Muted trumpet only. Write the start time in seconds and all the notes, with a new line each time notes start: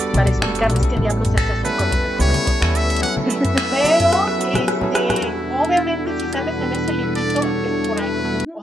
Already playing: D5
1.37 A4
1.65 B4
2.21 C#5
2.76 E5
3.03 F#5
3.31 E5
5.17 F#4
5.24 E4
6.07 G4
6.34 B4
7.16 D5
7.43 C#5
7.99 B4